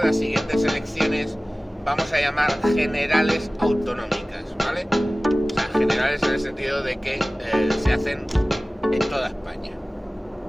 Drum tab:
SD |--r-r-r-----r--r|----r----r--r-r-|--r-r-r-----r--r|----r--r--------|
BD |----------------|----------------|----------------|o--o------------|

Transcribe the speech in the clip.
las siguientes elecciones, vamos a llamar generales autonómicas, ¿vale? O sea, generales en el sentido de que eh, se hacen en toda España.